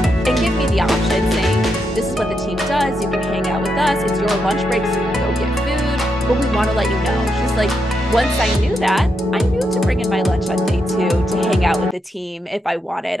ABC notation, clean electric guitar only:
X:1
M:4/4
L:1/16
Q:"Swing 16ths" 1/4=141
K:F#m
V:1 name="Clean electric guitar"
e2 ^d2 c2 z4 A2 z A2 z | c3 z ^d3 z d2 z3 d2 z | c2 B2 A2 z4 G2 z G2 z | B3 z c3 z c2 z3 c2 z |
B2 A2 G2 z4 B2 z ^d2 z | z16 | z16 |]